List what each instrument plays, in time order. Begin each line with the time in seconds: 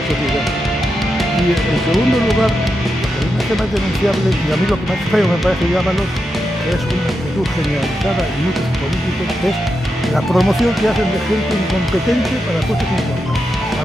Already playing: distorted electric guitar C3
0.01 distorted electric guitar C3 E3 C4 E4
0.09 picked electric bass D2, distorted electric guitar D3 A3 D4 F4, kick, crash
0.17 distorted electric guitar D3 A3 D4 F4
0.24 distorted electric guitar D3 A3 D4 F4, lead electric guitar D5
0.28 picked electric bass D2, distorted electric guitar D4, lead electric guitar F5, kick
0.33 distorted electric guitar D3 A3 F4
0.40 distorted electric guitar D3 A3 D4 F4
0.47 picked electric bass D2, distorted electric guitar D3 A3 D4 F4, kick, snare, crash
0.55 distorted electric guitar D3 A3 D4 F4
0.63 picked electric bass D2, distorted electric guitar D3 A3 D4 F4, kick
0.71 distorted electric guitar D3 A3 D4 F4
0.78 distorted electric guitar D3 A3 D4 F4, lead electric guitar D5 G5
0.83 picked electric bass C2, distorted electric guitar D3 D4, kick, crash
0.87 distorted electric guitar A3 F4
0.93 distorted electric guitar D3 A3 D4 F4
1.02 picked electric bass D2, distorted electric guitar D3 A3 D4 F4, kick
1.09 distorted electric guitar D3 A3 D4 F4
1.17 picked electric bass D2, distorted electric guitar D3 A3 D4 F4, lead electric guitar D5 F5, kick, snare, crash
1.25 distorted electric guitar D3 A3 D4 F4
1.33 distorted electric guitar D3 A3 D4 F4
1.38 distorted electric guitar D3 A3 D4 F4, lead electric guitar B4 E5, kick
1.48 distorted electric guitar D3 A3 D4 F4
1.56 picked electric bass E1, distorted electric guitar E3 G3 B3 E4, kick, snare
1.64 distorted electric guitar E3 G3 B3 E4
1.70 distorted electric guitar E3 G3 B3 E4
1.76 picked electric bass B1, distorted electric guitar E3 B3 E4, snare
1.81 distorted electric guitar G3
1.87 distorted electric guitar E3 G3 B3 E4
1.94 picked electric bass B1, distorted electric guitar E3 G3 B3 E4, kick
2.02 distorted electric guitar E3 G3 B3 E4
2.10 picked electric bass E1, distorted electric guitar E3 G3 B3 E4, snare
2.18 distorted electric guitar E3 G3 B3 E4
2.26 distorted electric guitar E3 G3 B3 E4
2.30 picked electric bass E1, distorted electric guitar E3 B3 E4, kick, mid tom
2.35 distorted electric guitar G3
2.41 distorted electric guitar E3 G3 B3 E4
2.49 picked electric bass E1, distorted electric guitar E3 G3 B3 E4, kick
2.56 distorted electric guitar E3 G3 B3 E4
2.64 picked electric bass E1, distorted electric guitar E3 G3 B3 E4, kick, floor tom
2.72 distorted electric guitar E3 G3 B3 E4
2.79 distorted electric guitar E3 G3 B3 E4
2.85 distorted electric guitar E3 G3 B3 E4, snare
2.95 distorted electric guitar E3 G3 B3 E4
3.04 picked electric bass E1, distorted electric guitar E2 B2 E3, kick, crash
3.22 picked electric bass E1, distorted electric guitar E2 B2, kick, crash
3.40 picked electric bass A1, distorted electric guitar A2 E3 A3, snare, crash
3.58 picked electric bass E1, distorted electric guitar E2 B2, kick, crash
3.76 picked electric bass F#1, distorted electric guitar F#2 C#3 F#3, kick, crash
3.95 picked electric bass E1, distorted electric guitar E2 B2 E3, kick, crash
4.13 picked electric bass E1, distorted electric guitar E2 B2, snare, crash
4.31 picked electric bass A1, distorted electric guitar A2 E3 A3, kick, crash
4.49 picked electric bass B1, distorted electric guitar B2 F#3 B3, snare
4.68 picked electric bass E1, distorted electric guitar E2 B2, kick
4.87 picked electric bass C2, distorted electric guitar C3 G3 C4, high tom
5.05 picked electric bass A1, distorted electric guitar A2 E3 A3, high tom
5.24 mid tom
5.42 picked electric bass F#1, distorted electric guitar F#2 C#3 F#3, kick
5.61 picked electric bass C2, distorted electric guitar C3 G3 C4, floor tom
5.79 picked electric bass A1, distorted electric guitar A2 E3 A3, floor tom
5.96 picked electric bass E1, distorted electric guitar E2 B2 E3, kick, open hi-hat
6.15 picked electric bass D2, distorted electric guitar D3 A3 D4, kick
6.34 picked electric bass A1, distorted electric guitar A2 E3 A3, lead electric guitar D5, snare, open hi-hat
6.56 lead electric guitar C5
6.71 picked electric bass E1, distorted electric guitar E2 B2, lead electric guitar B4, kick, open hi-hat
6.90 picked electric bass E1, distorted electric guitar E2 B2 E3, kick
7.09 picked electric bass E1, distorted electric guitar E2 B2, snare, open hi-hat
7.28 picked electric bass E1, distorted electric guitar E2 B2
7.45 picked electric bass B1, distorted electric guitar B2 F#3 B3, kick, open hi-hat
7.63 picked electric bass A1, distorted electric guitar A2 E3 A3, kick
7.82 picked electric bass G1, distorted electric guitar G2 D3 G3, lead electric guitar G5, snare, open hi-hat
8.01 picked electric bass E1, distorted electric guitar E2 B2 E3, lead electric guitar F5, kick
8.18 picked electric bass G1, distorted electric guitar G2 D3 G3, lead electric guitar E5, kick, open hi-hat
8.37 picked electric bass F#1, distorted electric guitar F#2 C#3 F#3
8.56 picked electric bass E1, distorted electric guitar E2 B2, snare, open hi-hat
8.73 picked electric bass E1, distorted electric guitar E2 B2 E3, kick
8.91 picked electric bass E1, distorted electric guitar E2 B2 E3, kick, open hi-hat
9.10 picked electric bass D2, distorted electric guitar D3 A3 D4
9.28 picked electric bass A1, distorted electric guitar A2 E3 A3, lead electric guitar G5, snare, open hi-hat
9.48 lead electric guitar F5
9.65 picked electric bass E1, distorted electric guitar E2 B2, lead electric guitar E5, kick, open hi-hat
9.83 picked electric bass E1, distorted electric guitar E2 B2 E3, kick
10.02 picked electric bass E1, distorted electric guitar E2 B2, snare, open hi-hat
10.21 picked electric bass E1, distorted electric guitar E2 B2, lead electric guitar A5
10.31 lead electric guitar F#5
10.39 picked electric bass B1, distorted electric guitar B2 F#3 B3, lead electric guitar G5, kick, open hi-hat
10.50 lead electric guitar F5
10.57 picked electric bass A1, distorted electric guitar A2 E3 A3, lead electric guitar E5, kick
10.68 lead electric guitar F5
10.76 picked electric bass G1, distorted electric guitar G2 D3 G3, lead electric guitar G5, snare, open hi-hat
10.84 lead electric guitar A5
10.91 distorted electric guitar D3 A3, lead electric guitar G5
10.95 picked electric bass D2, distorted electric guitar D4, lead electric guitar F5, kick
11.06 lead electric guitar D5
11.14 lead electric guitar C5, open hi-hat
11.23 lead electric guitar E4
11.33 lead electric guitar A4
11.41 lead electric guitar D5
11.51 picked electric bass E2, distorted electric guitar E3 B3 E4, lead electric guitar E5, snare, open hi-hat
11.70 picked electric bass E1, distorted electric guitar E2 B2 E3, kick
11.88 picked electric bass E1, distorted electric guitar E2 B2 E3, kick, open hi-hat
12.06 picked electric bass D2, distorted electric guitar D3 A3 D4
12.23 picked electric bass A1, distorted electric guitar A2 E3 A3, snare, open hi-hat
12.61 picked electric bass E1, distorted electric guitar E2 B2, lead electric guitar G5, kick, open hi-hat
12.71 lead electric guitar F5
12.79 picked electric bass E1, distorted electric guitar E2 B2 E3, lead electric guitar G5, kick
12.86 lead electric guitar A5
12.92 lead electric guitar E5 F5
12.98 picked electric bass E1, distorted electric guitar E2 B2, snare, open hi-hat
13.17 picked electric bass E1, distorted electric guitar E2 B2
13.26 lead electric guitar C6
13.34 picked electric bass B1, distorted electric guitar B2 F#3 B3, lead electric guitar B5, kick, open hi-hat
13.53 picked electric bass A1, distorted electric guitar A2 E3 A3, kick
13.62 lead electric guitar A5
13.69 picked electric bass G1, distorted electric guitar G2 D3 G3, lead electric guitar G5, snare, open hi-hat
13.79 lead electric guitar E5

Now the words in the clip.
la sociedad. Y en segundo lugar, lo que a mí me hace más denunciable y a mí lo que más feo me parece ya Ábalos, que es una actitud generalizada en muchos políticos, es la promoción que hacen de gente incompetente para puestos importantes. A